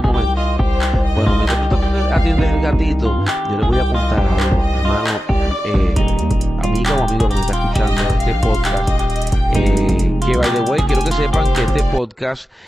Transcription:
Already playing: grand piano D#3 C4 D#4 G4
0.04 808-style bass C2, clean electric guitar G#4, kick
0.14 clean electric guitar G4, violin section G5
0.37 clean electric guitar F4, violin section D#5
0.59 808-style bass C2, clean electric guitar G4, violin section C5, kick
0.82 clap
0.93 808-style bass C2, kick
1.04 violin section D#5
1.16 808-style bass G2
1.26 808-style bass C2, clean electric guitar F4, kick
1.49 clean electric guitar G4, clap
1.71 808-style bass C2, violin section D5, kick
1.83 clean electric guitar G4
1.93 violin section D5
2.16 808-style bass C2, violin section F5, kick
2.36 808-style bass C2, grand piano D#3 C4 D#4, clean electric guitar D#4, kick
2.41 grand piano G4
2.72 808-style bass C2, kick
3.05 clean electric guitar F4
3.17 808-style bass G2
3.28 clean electric guitar G4, clap
3.62 808-style bass C2, clean electric guitar G#4, kick
3.73 clean electric guitar G4, violin section G5
3.94 clean electric guitar F4, violin section D#5
4.17 808-style bass C2, clean electric guitar G4, violin section C5, kick
4.40 clap
4.51 808-style bass C2, kick
4.62 violin section D#5
4.85 clean electric guitar F4
5.07 clap
5.29 808-style bass C2, clean electric guitar G4, violin section D5, kick
5.51 clean electric guitar D5
5.74 808-style bass C2, kick
5.94 808-style bass D#1, grand piano D#3 G3 A#3, clean electric guitar D#4, kick, closed hi-hat
5.99 grand piano G4
6.08 closed hi-hat
6.19 808-style bass D#2, closed hi-hat
6.31 808-style bass D#1, kick, closed hi-hat
6.41 closed hi-hat
6.63 clean electric guitar F4, closed hi-hat
6.75 closed hi-hat
6.86 clean electric guitar G4, clap, closed hi-hat
6.98 closed hi-hat
7.08 closed hi-hat
7.20 808-style bass D#1, clean electric guitar G#4, kick, closed hi-hat
7.30 clean electric guitar G4, violin section A#5, closed hi-hat
7.37 closed hi-hat
7.43 closed hi-hat
7.48 closed hi-hat
7.53 clean electric guitar F4, violin section G5, closed hi-hat
7.75 808-style bass D#1, clean electric guitar G4, violin section D#5, kick, closed hi-hat
7.87 closed hi-hat
7.98 clap, closed hi-hat
8.10 808-style bass D#1, kick, closed hi-hat
8.20 violin section F5, closed hi-hat
8.32 808-style bass A#1
8.43 808-style bass D#1, clean electric guitar F4, kick, closed hi-hat
8.54 closed hi-hat
8.65 clean electric guitar G4, clap, closed hi-hat
8.77 closed hi-hat
8.87 808-style bass D#1, violin section D#5, kick, closed hi-hat
8.99 clean electric guitar G4, closed hi-hat
9.10 violin section D#5, closed hi-hat
9.16 closed hi-hat
9.22 closed hi-hat
9.27 closed hi-hat
9.32 808-style bass D#1, violin section G5, kick, closed hi-hat
9.52 808-style bass F1, grand piano C3 F3 G#3, clean electric guitar D#4, kick, closed hi-hat
9.57 grand piano F4
9.66 closed hi-hat
9.77 closed hi-hat
9.89 808-style bass F1, kick, closed hi-hat
9.99 closed hi-hat
10.22 clean electric guitar F4, closed hi-hat
10.34 808-style bass C2, closed hi-hat
10.44 clean electric guitar G4, clap, closed hi-hat
10.56 closed hi-hat
10.66 closed hi-hat
10.78 808-style bass F1, clean electric guitar G#4, kick, closed hi-hat
10.89 clean electric guitar G4, violin section G#5, closed hi-hat
10.95 closed hi-hat
11.01 closed hi-hat
11.06 closed hi-hat
11.11 clean electric guitar F4, violin section F5, closed hi-hat
11.33 808-style bass F1, clean electric guitar G4, violin section C5, kick, closed hi-hat
11.46 closed hi-hat
11.56 clap, closed hi-hat
11.68 808-style bass F1, kick, closed hi-hat
11.78 violin section D5, closed hi-hat

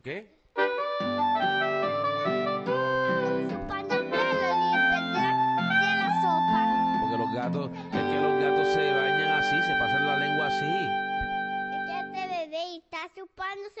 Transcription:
0.58 harmonica D4 G4 B4
0.79 harmonica D5
1.00 upright bass G1, steel-string acoustic guitar G2
1.20 harmonica A5
1.36 harmonica E5
1.41 steel-string acoustic guitar D3 G3 B3 G4, harmonica G5
1.62 harmonica E5
1.83 upright bass A1, steel-string acoustic guitar D3, harmonica D5
2.04 harmonica D5
2.25 upright bass B1, steel-string acoustic guitar D3 G3 B3 G4, harmonica E5
2.46 harmonica D5
2.66 upright bass C2, steel-string acoustic guitar C3, harmonica C5
3.07 steel-string acoustic guitar E3 G3 C4 E4
3.21 harmonica B4
3.49 upright bass D2, steel-string acoustic guitar G2
3.91 upright bass E2, steel-string acoustic guitar E3 G3 C4 E4, harmonica B4
4.12 harmonica F4 A4 C5
4.32 steel-string acoustic guitar F2, upright bass F2
4.53 harmonica A5
4.73 steel-string acoustic guitar F3 A3 C4 F4, harmonica G5
4.96 harmonica F5
5.15 upright bass C2, steel-string acoustic guitar C3, harmonica A5
5.38 harmonica A5
5.57 steel-string acoustic guitar F3 A3 C4 F4, harmonica F5
5.70 harmonica G5
6.02 steel-string acoustic guitar F2, upright bass F2, harmonica A5
6.47 steel-string acoustic guitar F3 A3 C4 F4
6.70 steel-string acoustic guitar C4 F4
6.94 upright bass C2, steel-string acoustic guitar E2
7.42 steel-string acoustic guitar F2
7.92 upright bass G1, steel-string acoustic guitar G2 B2 D3 G3 B3 G4, harmonica G5

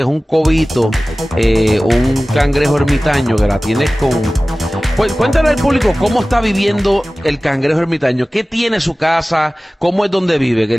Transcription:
0.45 acid bass E2, ambient pad E4, kick, closed hi-hat
0.55 acid bass E2, ambient pad A4, snare, closed hi-hat
0.70 acid bass E2, closed hi-hat, open hi-hat
0.82 acid bass A2, closed hi-hat
0.94 acid bass E2, kick, snare, clap, closed hi-hat
1.06 acid bass E2, snare, closed hi-hat
1.11 ambient pad D5
1.18 acid bass E3, closed hi-hat, open hi-hat
1.31 acid bass E2, closed hi-hat
1.43 acid bass E2, kick, closed hi-hat
1.55 acid bass E3, open hi-hat
1.67 acid bass E2, closed hi-hat, mid tom, open hi-hat
1.80 acid bass G2, closed hi-hat
1.85 ambient pad G5
1.91 acid bass E2, kick, snare, clap, closed hi-hat
2.04 acid bass E2, snare, closed hi-hat, mid tom
2.16 acid bass E2, closed hi-hat, open hi-hat
2.29 acid bass A2, snare, closed hi-hat, mid tom
2.40 acid bass E2, kick, closed hi-hat
2.53 acid bass E2, snare, closed hi-hat
2.64 acid bass E3, closed hi-hat, open hi-hat
2.77 acid bass E2, closed hi-hat, mid tom
2.89 acid bass E2, kick, snare, clap, closed hi-hat
3.01 acid bass E3, snare, closed hi-hat
3.13 acid bass E2, closed hi-hat, open hi-hat
3.26 acid bass G2, closed hi-hat
3.38 acid bass E2, kick, closed hi-hat
3.50 acid bass E2, closed hi-hat
3.62 acid bass E2, closed hi-hat, open hi-hat
3.75 acid bass A2, snare, closed hi-hat
3.86 acid bass E2, kick, snare, clap, closed hi-hat
3.99 acid bass E2, snare, closed hi-hat
4.11 acid bass E3, closed hi-hat, mid tom, open hi-hat
4.24 acid bass E2, snare, closed hi-hat
4.35 acid bass E2, analog synth pad B3 B4, kick, closed hi-hat
4.47 acid bass E3, snare, closed hi-hat
4.60 acid bass E2, closed hi-hat, open hi-hat
4.72 acid bass G2, closed hi-hat
4.84 acid bass E2, kick, snare, clap, closed hi-hat
4.97 acid bass E2, snare, closed hi-hat
5.09 acid bass E2, closed hi-hat, open hi-hat
5.21 acid bass A2, closed hi-hat
5.33 acid bass E2, kick, closed hi-hat
5.46 acid bass E2, open hi-hat
5.57 acid bass E3, closed hi-hat, mid tom, open hi-hat
5.70 acid bass E2, closed hi-hat
5.81 acid bass E2, kick, snare, clap, closed hi-hat
5.94 acid bass E3, snare, closed hi-hat, mid tom
6.06 acid bass E2, closed hi-hat, open hi-hat
6.19 acid bass G2, snare, closed hi-hat, mid tom
6.30 acid bass E2, kick, closed hi-hat
6.43 acid bass E2, snare, closed hi-hat
6.55 acid bass E2, closed hi-hat, open hi-hat
6.67 acid bass A2, closed hi-hat, mid tom
6.79 acid bass E2, kick, snare, clap, closed hi-hat
6.92 acid bass E2, snare, closed hi-hat
7.04 acid bass E3, closed hi-hat, open hi-hat
7.16 acid bass E2, closed hi-hat
7.28 acid bass E2, kick, closed hi-hat
7.41 acid bass E3, closed hi-hat
7.52 acid bass E2, closed hi-hat, open hi-hat
7.64 acid bass G2, snare, closed hi-hat
7.77 acid bass E2, kick, snare, clap, closed hi-hat
7.89 acid bass E2, snare, closed hi-hat
8.01 acid bass E2, closed hi-hat, mid tom, open hi-hat
8.14 acid bass A2, snare, closed hi-hat

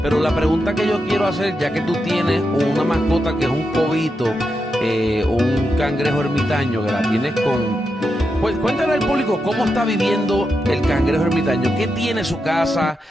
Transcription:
Already playing: synth stab A3 D4 F#4 A4, analog synth pad A3 D4 F#5
0.09 synth stab G2 A3 B3 D4 F#4, analog synth pad G3 B4, oud B3
0.29 oud E4, djembe slap, djembe tone, djembe bass
0.43 djembe bass
0.62 djembe tone
0.77 oud F#4
1.09 synth stab G2 A3 B3 D4 F#4, oud F#4, djembe slap
1.61 oud A3
1.76 oud B3
1.94 oud B3
2.09 oud D4
2.26 synth stab G2 A3 B3 D4 G4, djembe slap
2.60 oud A3
2.73 synth stab A3 B3 D4, oud B3, analog synth pad F#4
2.77 synth stab F#4
2.93 oud E4, djembe slap, djembe tone, djembe bass
3.08 djembe bass
3.26 djembe tone
3.42 oud F#4
3.73 synth stab A3 B3 D4 F#4, oud F#4, djembe slap
4.25 oud A3
4.40 oud F#4, djembe slap
4.73 oud B4
5.06 djembe tone
5.23 djembe bass
5.36 synth stab G2 A3 B3 D4, analog synth pad G3 A3 F#5, oud B3
5.41 synth stab F#4
5.57 oud E4, djembe slap, djembe tone, djembe bass
5.72 djembe bass
5.90 djembe tone
6.05 oud F#4
6.36 synth stab G2 A3 B3 D4 F#4, oud F#4, djembe slap
6.89 oud A3
7.04 oud F#4
7.36 oud B4
7.54 djembe slap
8.00 synth stab A3 D4 F#4 A4, oud B3, analog synth pad D4 F#4 D5
8.20 oud E4, djembe slap, djembe tone, djembe bass
8.35 djembe bass
8.53 djembe tone
8.68 oud F#4
9.00 synth stab A3 D4 F#4 A4, oud F#4, djembe slap
9.52 oud A3
9.67 oud F#4, djembe slap
10.00 oud B4
10.33 djembe tone
10.51 djembe bass
10.63 synth stab G2 A3 B3 D4, analog synth pad G3 B4 F#5, oud B3
10.68 synth stab F#4
10.83 oud E4, djembe slap, djembe tone, djembe bass
10.99 djembe bass
11.17 djembe tone
11.31 oud F#4
11.64 synth stab G2 A3 B3 D4 F#4, oud F#4, djembe slap
11.98 analog synth pad C#4 E4 C#5 E5
12.82 high tom

